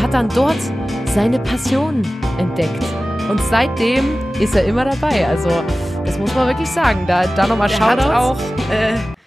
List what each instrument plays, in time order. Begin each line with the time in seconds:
Already playing: fingered electric bass C2, clean electric guitar C3 G3, tonewheel organ G#3 B3 C#4 F4 G#4, harmonica C5
0.29 fingered electric bass E2, clean electric guitar C3 G3, tonewheel organ G3 A#3 C4 E4 G4, closed hi-hat
0.49 fingered electric bass G2, clean electric guitar C3 A3, snare, closed hi-hat
0.88 clean electric guitar C3 A3, closed hi-hat
1.07 fingered electric bass A#2, clean electric guitar C3 G3, kick, closed hi-hat
1.46 clean electric guitar C3 G3, kick, closed hi-hat
1.65 fingered electric bass G2, clean electric guitar C3 A3, snare, closed hi-hat
2.03 clean electric guitar C3 A3, closed hi-hat
2.22 fingered electric bass A#2, clean electric guitar C3 G3, tonewheel organ G3 A#3 C4 E4 G4, kick, closed hi-hat
2.61 fingered electric bass A2, clean electric guitar C3 G3, closed hi-hat
2.80 fingered electric bass E2, clean electric guitar C3 A3, harmonica D5, snare, closed hi-hat
3.01 harmonica D#5
3.19 clean electric guitar C3 A3, closed hi-hat
3.38 fingered electric bass E2, clean electric guitar C3 G3, harmonica C5, kick, closed hi-hat
3.76 clean electric guitar C3 G3, closed hi-hat
3.80 harmonica C5
3.95 fingered electric bass C2, clean electric guitar C3 A3, snare, closed hi-hat
4.34 fingered electric bass F1, clean electric guitar C3 A3, closed hi-hat
4.52 fingered electric bass G1, clean electric guitar G2 D3, tonewheel organ G3 B3 D4 F4 G4, kick, closed hi-hat
4.91 fingered electric bass B1, clean electric guitar G2 D3, closed hi-hat
5.09 fingered electric bass D2, clean electric guitar G2 E3, horn section G3 B3 F4 G4, snare, closed hi-hat
5.48 clean electric guitar G2 E3, tonewheel organ G3 B3 D4 F4 A4, closed hi-hat
5.68 fingered electric bass F2, clean electric guitar G2 D3, kick, closed hi-hat
6.05 clean electric guitar G2 D3, kick, closed hi-hat
6.25 fingered electric bass D2, clean electric guitar G2 E3, horn section A3 B3 F4 A4, snare, closed hi-hat
6.63 clean electric guitar G2 E3, closed hi-hat
6.84 fingered electric bass F2, clean electric guitar G2 D3, harmonica D5 F5 A5, kick, closed hi-hat
7.07 harmonica G5
7.22 fingered electric bass E2, clean electric guitar G2 D3, horn section G3 B3 F4 G4, harmonica E5, closed hi-hat
7.41 fingered electric bass B1, clean electric guitar G2 E3, harmonica D5, snare, closed hi-hat
7.62 harmonica E5
7.80 clean electric guitar G2 E3, tonewheel organ G3 B3 D4 F4 G4, harmonica D5, snare, closed hi-hat
7.98 fingered electric bass B1, clean electric guitar G2 D3, harmonica A4, kick, closed hi-hat
8.19 harmonica G4
8.38 clean electric guitar G2 D3, harmonica A4, closed hi-hat
8.56 fingered electric bass G1, clean electric guitar G2 E3, horn section G3 B3 F4 G4, harmonica G4, snare, closed hi-hat
8.76 harmonica E4
8.94 fingered electric bass B1, clean electric guitar G2 E3, closed hi-hat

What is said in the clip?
hat dann dort seine Passion entdeckt. Und seitdem ist er immer dabei. Also, das muss man wirklich sagen. Da, da nochmal Der Shoutouts. hat auch, äh,